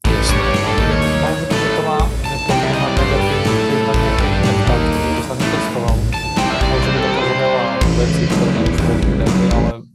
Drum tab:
CC |----------------|----------------|----------------|----------------|
HH |o-o-o-o-o-o-o-o-|o-o-o-o-o-o-o-o-|o-o-o-o-o-o-o-o-|o-o-o-o---------|
SD |----o-------o---|----o-------o---|----o-------o---|----o-----------|
BD |o-o---o---------|o-------o-------|o-o---o---------|o-----o---------|

CC |x---------------|
HH |----o---o---o---|
SD |----o-------o---|
BD |o------oo-o---o-|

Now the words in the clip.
Jasné, ale... Môže byť, že to, má, že to bude mať negatívny vplyv na nejaké iné mm-hmm. vtáky, čo sa netestovalo. Mm-hmm. Môžu byť akože veľa vecí, ktoré nevieš predvídať, hej, ale...